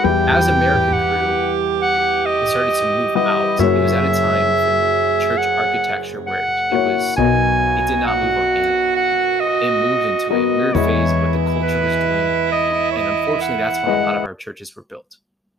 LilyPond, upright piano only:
<<
  \new Staff \with { instrumentName = "Upright piano" } { \time 4/4 \key e \lydian \tempo 4 = 67 <g e' g' b'>4. r2 <g e' b' fis''>8 | <ais e' fis' cis''>4. r2 <ais e' fis' cis''>8 | <b fis' ais' dis''>4. r2 <b fis' ais' dis''>8 | <gis e' b' dis''>4. r2 <gis e' b' dis''>8 | }
  \new Staff \with { instrumentName = "Upright piano" } { \clef bass \time 4/4 \key e \lydian <e, e>1 | <fis,, fis,>1 | <b,, b,>1 | <e, e>1 | }
>>